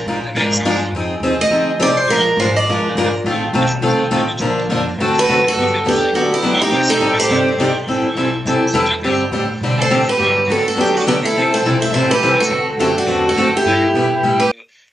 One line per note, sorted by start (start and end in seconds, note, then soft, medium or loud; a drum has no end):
0.06 0.34 A#2 medium
0.06 0.18 F3 medium
0.06 0.18 G#3 medium
0.06 0.18 D4 medium
0.06 0.18 F4 medium
0.06 0.18 A#4 medium
0.35 0.62 G#2 medium
0.35 0.54 F3 medium
0.35 0.55 G#3 medium
0.35 0.55 D4 medium
0.35 0.55 F4 medium
0.35 0.55 A#4 medium
0.63 0.91 G2 medium
0.63 0.75 F3 loud
0.63 0.75 G#3 loud
0.63 0.75 D4 medium
0.63 0.75 F4 loud
0.63 0.76 A#4 loud
0.92 1.19 F2 medium
0.92 1.13 F3 medium
0.96 1.14 C4 medium
0.96 1.14 D#4 medium
0.96 1.14 G#4 medium
1.20 1.49 D#2 medium
1.20 1.33 F3 medium
1.20 1.33 C4 medium
1.20 1.33 D#4 medium
1.24 1.34 G#4 medium
1.41 1.67 D#5 loud
1.50 1.78 D2 medium
1.50 1.70 F3 medium
1.50 1.70 C4 medium
1.50 1.70 D#4 medium
1.50 1.70 G#4 medium
1.79 2.07 C2 medium
1.79 1.90 F3 loud
1.79 1.90 C4 loud
1.79 1.91 D#4 loud
1.79 1.91 G#4 loud
1.79 1.97 D5 loud
1.97 2.09 C5 medium
2.09 2.36 A#1 medium
2.09 2.28 F3 medium
2.09 2.28 G#3 medium
2.09 2.29 D4 medium
2.09 2.29 F4 medium
2.09 2.39 A#4 loud
2.09 2.29 A#4 medium
2.37 2.65 G#1 loud
2.37 2.49 F3 medium
2.37 2.49 G#3 medium
2.37 2.49 D4 medium
2.37 2.50 F4 medium
2.37 2.49 A#4 medium
2.37 2.56 C5 medium
2.56 3.13 D5 medium
2.67 2.95 A#1 medium
2.67 2.87 F3 medium
2.67 2.87 G#3 medium
2.67 2.87 D4 medium
2.67 2.87 F4 medium
2.67 2.88 A#4 medium
2.95 3.11 G1 medium
2.95 3.07 F3 medium
2.95 3.07 G#3 medium
2.95 3.07 D4 medium
2.95 3.07 F4 loud
2.95 3.07 A#4 loud
3.12 muted upright bass stroke soft
3.24 3.52 A1 medium
3.24 3.44 D#3 medium
3.24 3.44 A3 medium
3.24 3.44 C4 medium
3.24 3.44 F4 medium
3.24 3.45 A4 medium
3.53 3.81 B1 loud
3.53 3.64 D#3 medium
3.53 3.64 A3 medium
3.53 3.65 C4 medium
3.53 3.64 F4 medium
3.53 3.65 A4 medium
3.81 4.10 C2 medium
3.81 4.01 D#3 medium
3.81 4.01 A3 medium
3.81 4.02 C4 medium
3.81 4.01 F4 medium
3.81 4.02 A4 medium
4.11 4.39 A1 medium
4.11 4.22 D#3 loud
4.11 4.22 A3 loud
4.11 4.22 C4 loud
4.11 4.22 F4 loud
4.11 4.22 A4 loud
4.40 4.68 A#1 medium
4.40 4.59 D3 medium
4.40 4.60 F3 medium
4.40 4.60 A#3 medium
4.40 4.60 D4 medium
4.40 4.60 A#4 medium
4.69 4.97 F2 medium
4.69 4.80 D3 medium
4.69 4.80 F3 medium
4.69 4.80 A#3 medium
4.69 4.81 D4 medium
4.69 4.80 A#4 medium
4.98 5.26 D2 medium
4.98 5.18 D3 medium
4.98 5.18 A3 medium
4.98 5.18 C4 medium
4.98 5.19 F#4 medium
4.98 5.18 A4 medium
5.18 5.43 F#4 medium
5.18 5.44 B4 loud
5.28 5.55 F#2 medium
5.28 5.38 D3 medium
5.28 5.38 A3 loud
5.28 5.39 C4 medium
5.28 5.39 F#4 loud
5.28 5.39 A4 loud
5.47 5.83 F#4 medium
5.47 5.88 A4 loud
5.56 5.84 G2 medium
5.56 5.76 D3 medium
5.56 5.76 F#3 medium
5.56 5.76 B3 medium
5.56 5.76 D4 medium
5.56 5.76 G4 medium
5.85 6.12 E2 medium
5.85 5.95 D3 medium
5.85 5.96 F#3 medium
5.85 5.96 B3 medium
5.85 6.12 D4 medium
5.85 5.96 D4 medium
5.85 5.96 G4 medium
5.85 6.14 G4 medium
6.13 6.41 D2 medium
6.13 6.33 D3 medium
6.13 6.34 F#3 medium
6.13 6.34 B3 medium
6.13 6.29 D4 medium
6.13 6.34 D4 medium
6.13 6.32 F#4 medium
6.13 6.34 G4 medium
6.30 6.57 B3 medium
6.30 6.59 E4 medium
6.42 6.71 C#2 medium
6.42 6.53 D3 medium
6.42 6.53 F#3 medium
6.42 6.54 B3 medium
6.42 6.54 D4 loud
6.42 6.54 G4 loud
6.59 6.86 D#4 medium
6.59 6.90 G4 loud
6.70 7.00 C2 medium
6.70 6.90 C3 medium
6.70 6.90 G3 medium
6.70 6.90 C4 medium
6.70 6.90 D#4 medium
6.70 6.90 G4 medium
6.70 6.91 D5 medium
6.87 7.15 D#4 medium
6.87 7.16 A4 loud
7.00 7.28 A1 medium
7.00 7.11 C3 medium
7.00 7.11 G3 medium
7.00 7.11 C4 medium
7.00 7.11 D#4 medium
7.00 7.12 G4 medium
7.00 7.11 D5 loud
7.17 7.55 G4 medium
7.17 7.57 C5 loud
7.29 7.57 G1 medium
7.29 7.49 C3 medium
7.29 7.49 G3 medium
7.29 7.49 C4 medium
7.29 7.49 D#4 medium
7.29 7.50 G4 medium
7.29 7.50 D5 medium
7.58 7.86 C2 medium
7.58 7.70 C3 medium
7.58 7.70 G3 loud
7.58 7.70 C4 medium
7.58 7.70 D#4 medium
7.58 7.70 G4 loud
7.58 7.70 D5 loud
7.87 8.03 A1 medium
7.87 8.07 E3 medium
7.87 8.07 G3 medium
7.87 8.07 C4 medium
7.87 8.07 E4 medium
7.87 8.08 A4 medium
8.04 muted upright bass stroke soft
8.15 8.44 B1 medium
8.15 8.27 E3 medium
8.15 8.27 G3 medium
8.15 8.27 C4 medium
8.15 8.28 E4 medium
8.15 8.28 A4 medium
8.45 8.73 C2 medium
8.45 8.64 E3 medium
8.45 8.65 G3 medium
8.45 8.65 C4 medium
8.45 8.65 E4 medium
8.45 8.66 A4 medium
8.73 9.01 E2 medium
8.73 8.84 E3 loud
8.73 8.85 G3 loud
8.73 8.85 C4 loud
8.73 8.85 E4 loud
8.73 8.85 A4 loud
9.02 9.30 G2 medium
9.02 9.23 D3 medium
9.02 9.23 G3 medium
9.02 9.23 C4 medium
9.02 9.23 D4 medium
9.02 9.23 G4 medium
9.31 9.60 A2 loud
9.31 9.43 D3 medium
9.31 9.43 G3 medium
9.31 9.43 C4 medium
9.31 9.43 D4 medium
9.31 9.43 G4 medium
9.61 9.89 B2 medium
9.61 9.81 D3 medium
9.61 9.81 G3 medium
9.61 9.81 C4 medium
9.61 9.81 D4 medium
9.61 9.81 G4 medium
9.77 10.04 A4 medium
9.82 10.09 C5 medium
9.89 10.18 A2 medium
9.89 10.01 D3 medium
9.89 10.01 G3 medium
9.89 10.01 C4 loud
9.89 10.01 D4 loud
9.89 10.01 G4 loud
10.07 10.45 G4 medium
10.07 10.50 B4 medium
10.19 10.47 G2 medium
10.19 10.38 D3 medium
10.19 10.38 F#3 medium
10.19 10.38 B3 medium
10.19 10.38 D4 medium
10.19 10.38 G4 medium
10.47 10.75 F#2 medium
10.47 10.59 D3 medium
10.47 10.59 F#3 medium
10.47 10.59 B3 medium
10.47 10.60 D4 medium
10.47 10.63 F#4 medium
10.47 10.60 G4 medium
10.52 10.65 A4 medium
10.66 10.76 F#4 medium
10.66 10.77 A4 medium
10.76 11.03 E2 medium
10.76 10.96 D3 medium
10.76 10.96 F#3 medium
10.76 10.96 B3 medium
10.76 10.94 D4 medium
10.76 10.96 D4 medium
10.76 10.96 G4 medium
10.81 10.97 G4 medium
10.94 11.05 D4 medium
10.94 11.07 F#4 medium
11.04 11.33 D2 medium
11.04 11.17 D3 loud
11.04 11.17 F#3 medium
11.04 11.17 B3 loud
11.04 11.13 D4 medium
11.04 11.17 D4 loud
11.08 11.13 G4 medium
11.08 11.17 G4 medium
11.23 11.49 E4 medium
11.23 11.53 A4 medium
11.33 11.61 C2 medium
11.33 11.54 C3 medium
11.33 11.54 E3 medium
11.33 11.54 G3 medium
11.37 11.55 C4 medium
11.37 11.55 E4 medium
11.37 11.55 A4 medium
11.52 11.79 A4 medium
11.52 11.82 C5 loud
11.62 11.90 B1 medium
11.62 11.75 C3 medium
11.66 11.75 E3 medium
11.66 11.75 G3 medium
11.66 11.75 C4 medium
11.66 11.75 E4 medium
11.66 11.75 A4 medium
11.81 11.92 C5 medium
11.81 11.92 E5 loud
11.91 12.19 A1 medium
11.91 12.12 C3 medium
11.91 12.12 G3 medium
11.91 12.12 C4 medium
11.91 12.08 A4 medium
11.91 12.09 C5 loud
11.95 12.13 E3 medium
11.95 12.12 E4 medium
11.95 12.13 A4 medium
12.09 12.36 G4 medium
12.09 12.39 B4 medium
12.21 12.49 C2 medium
12.21 12.32 C3 medium
12.21 12.32 E3 loud
12.21 12.32 G3 loud
12.21 12.32 C4 loud
12.21 12.32 E4 loud
12.21 12.32 A4 loud
12.38 12.65 F#4 medium
12.38 12.66 A4 loud
12.49 12.77 D2 medium
12.49 12.69 D3 medium
12.49 12.69 A3 medium
12.49 12.69 C4 medium
12.49 12.69 F#4 medium
12.49 12.69 A4 medium
12.78 13.06 F#2 medium
12.78 12.89 D3 medium
12.78 12.90 A3 medium
12.78 12.90 C4 medium
12.78 12.94 E4 medium
12.78 12.90 F#4 medium
12.78 12.95 G4 medium
12.78 12.90 A4 medium
12.96 13.24 D4 medium
12.96 13.29 F#4 medium
13.07 13.35 E2 medium
13.07 13.26 D3 medium
13.07 13.27 A3 medium
13.07 13.26 C4 medium
13.07 13.27 F#4 medium
13.07 13.27 A4 medium
13.28 13.52 F#4 medium
13.28 13.52 A4 loud
13.36 13.64 F#2 medium
13.36 13.47 D3 loud
13.36 13.47 A3 medium
13.36 13.48 C4 loud
13.36 13.48 F#4 loud
13.36 13.47 A4 loud
13.55 14.37 E4 medium
13.55 14.49 G4 medium
13.65 13.93 G2 medium
13.65 13.85 G3 medium
13.65 13.85 B3 medium
13.65 13.85 E4 medium
13.65 13.85 G4 medium
13.93 14.21 B2 medium
13.93 14.05 G3 medium
13.93 14.05 B3 medium
13.93 14.06 E4 medium
13.93 14.06 G4 medium
14.22 14.50 A2 medium
14.22 14.42 G3 medium
14.22 14.42 B3 medium
14.22 14.42 E4 medium
14.22 14.43 G4 medium
14.39 14.52 G4 medium
14.39 14.52 B4 medium